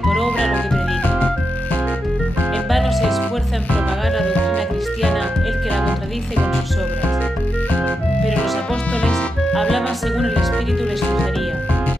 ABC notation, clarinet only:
X:1
M:4/4
L:1/8
Q:1/4=180
K:Fm
V:1 name="Clarinet"
c'2 b a f a f f | c3 B A B c2 | =e4 z4 | d4 A B d c- |
c4 z4 | c3 B A B c c | =e4 z4 | d3 z B c2 B |
A3 B c3 z |]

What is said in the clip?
por obra lo que predica. En vano se esfuerza en propagar la doctrina cristiana el que la contradice con sus obras. Pero los apóstoles hablaban según el Espíritu les sugería.